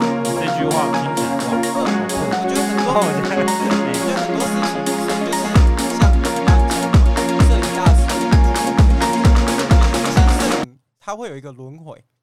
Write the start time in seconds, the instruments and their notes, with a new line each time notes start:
Already playing: string section C#3 F3 A#3 A#4
0.01 grand piano A#3 C#4 F4 A#4, supersaw synth A#3 C#4 F4 C#5 F5, string section D#4, snare
0.25 supersaw synth A#3 C#4 F4 C#5 G#5, open hi-hat
0.36 grand piano A#3 C#4 F4 A#4
0.48 synth pluck F5, snare
0.59 supersaw synth A#3 C#4 F4 C#5 F5
0.70 grand piano A#3 C#4 F4 A#4, open hi-hat
0.82 supersaw synth A#3 C#4 F4 C#5 F5
0.94 synth pluck G#5, snare
1.05 grand piano A#3 C#4 F4 A#4
1.17 supersaw synth A#3 C#4 F4 C#5 F5, open hi-hat
1.40 snare, open hi-hat
1.51 grand piano A#3 C#4 F4 A#4, supersaw synth A#3 C#4 F4 C#5 F5
1.63 synth pluck A#5, open hi-hat
1.75 supersaw synth A#3 C#4 F4 C#5 D#5
1.86 string section F#3 G#3 C#4 G#4 C#5, grand piano G#3 C#4 F#4 G#4, supersaw synth G#3 C#4 F#4 C#5 F#5, snare
2.09 supersaw synth G#3 C#4 F#4 C#5 G#5, open hi-hat
2.20 grand piano G#3 C#4 F#4 G#4
2.32 synth pluck F#5, snare
2.44 supersaw synth G#3 C#4 F#4 C#5 F#5
2.55 grand piano G#3 C#4 F#4 G#4, open hi-hat
2.67 supersaw synth G#3 C#4 F#4 C#5 F#5
2.78 synth pluck G#5, snare
2.89 grand piano G#3 C#4 F#4 G#4
3.02 supersaw synth G#3 C#4 F#4 C#5 F#5, open hi-hat
3.25 snare
3.36 grand piano G#3 C#4 F#4 G#4, supersaw synth G#3 C#4 F#4 C#5 F#5
3.48 synth pluck A#5, open hi-hat
3.59 supersaw synth G#3 C#4 F#4 C#5 D#5
3.70 string section F3 C#4, grand piano G#3 C#4 F4 G#4, supersaw synth G#3 C#4 F4 C#5 F5, snare
3.94 supersaw synth G#3 C#4 F4 C#5 G#5, open hi-hat
4.05 grand piano G#3 C#4 F4 G#4
4.17 synth pluck F5, snare
4.29 supersaw synth G#3 C#4 F4 C#5 F5
4.40 grand piano G#3 C#4 F4 G#4, open hi-hat
4.52 supersaw synth G#3 C#4 F4 C#5 F5
4.63 synth pluck G#5, snare
4.74 grand piano G#3 C#4 F4 G#4
4.86 supersaw synth G#3 C#4 F4 C#5 A#5, open hi-hat
4.98 supersaw synth G#3 C#4 F4 C#5 F5
5.09 grand piano G#3 C#4 F4 G#4, snare, open hi-hat
5.21 supersaw synth G#3 C#4 F4 C#5 D#5
5.33 synth pluck A#5, open hi-hat
5.43 grand piano G#3 C#4 F4 G#4
5.55 grand piano A#3 C#4 F4 A#4, string section A#3 A#4 C#5, supersaw synth A#3 C#4 F4, kick, snare, closed hi-hat, riser
5.67 closed hi-hat
5.79 supersaw synth A#3 C#4 F4 C#5 G#5, snare, open hi-hat
5.90 grand piano A#3 C#4 F4 A#4, closed hi-hat
6.02 synth pluck F5, kick, snare, closed hi-hat
6.13 supersaw synth A#3 C#4 F4 C#5 F5, closed hi-hat
6.24 grand piano A#3 C#4 F4 A#4, snare, open hi-hat
6.36 supersaw synth A#3 C#4 F4 C#5 F5, closed hi-hat
6.47 grand piano A#3 C#4 F4 A#4, synth pluck G#5, kick, snare, closed hi-hat
6.59 closed hi-hat
6.71 supersaw synth A#3 C#4 F4 C#5 G#5, snare, open hi-hat
6.82 grand piano A#3 C#4 F4 A#4, closed hi-hat
6.94 kick, snare, closed hi-hat
7.06 supersaw synth A#3 C#4 F4 C#5 F5, closed hi-hat
7.17 grand piano A#3 C#4 F4 A#4, synth pluck A#5, snare, open hi-hat
7.29 supersaw synth A#3 C#4 F4 C#5 F5, closed hi-hat
7.40 grand piano A#3 C#4 F4 A#4, supersaw synth A#3 C#4 F4 C#5 F5, kick, snare, closed hi-hat
7.52 closed hi-hat
7.63 supersaw synth A#3 C#4 F4 C#5 G#5, snare, open hi-hat
7.74 grand piano A#3 C#4 F4 A#4, closed hi-hat
7.86 synth pluck F5, kick, snare, closed hi-hat
7.98 supersaw synth A#3 C#4 F4 C#5 F5, closed hi-hat
8.09 grand piano A#3 C#4 F4 A#4, snare, open hi-hat
8.21 supersaw synth A#3 C#4 F4 C#5 F5, closed hi-hat
8.32 grand piano A#3 C#4 F4 A#4, supersaw synth A#3 C#4 F4 C#5 F5, synth pluck G#5, kick, snare, closed hi-hat
8.44 closed hi-hat
8.56 supersaw synth A#3 C#4 F4 C#5 G#5, snare, open hi-hat
8.67 grand piano A#3 C#4 F4 A#4, closed hi-hat
8.79 kick, snare, open hi-hat
8.90 supersaw synth A#3 C#4 F4 C#5 F5, closed hi-hat
9.01 grand piano A#3 C#4 F4 A#4, synth pluck A#5, snare, open hi-hat
9.13 supersaw synth A#3 C#4 F4 C#5 F5, closed hi-hat
9.24 string section C#3 G#3 C#4 G#4, grand piano A#3 C#4 F4 A#4, supersaw synth A#3 C#4 F4 C#5 F5, kick, snare, closed hi-hat
9.36 snare, closed hi-hat
9.48 supersaw synth A#3 C#4 F4 C#5 G#5, snare, open hi-hat
9.59 grand piano A#3 C#4 F4 A#4, snare, closed hi-hat
9.70 grand piano A#3 C#4 F4 A#4, supersaw synth A#3 C#4 F4 C#5 F5, synth pluck F5, kick, snare, closed hi-hat
9.82 snare, closed hi-hat
9.94 supersaw synth A#3 C#4 F4 C#5 G#5, snare, open hi-hat
10.05 grand piano A#3 C#4 F4 A#4, snare, closed hi-hat
10.16 grand piano F3 A#3 C#4 A#4, supersaw synth A#3 C#4 F4 C#5 F5, synth pluck F#5, kick, snare, closed hi-hat
10.29 snare, closed hi-hat
10.40 supersaw synth A#3 C#4 F4 C#5 G#5, snare, open hi-hat
10.51 grand piano A#3 C#4 F4 A#4, snare, closed hi-hat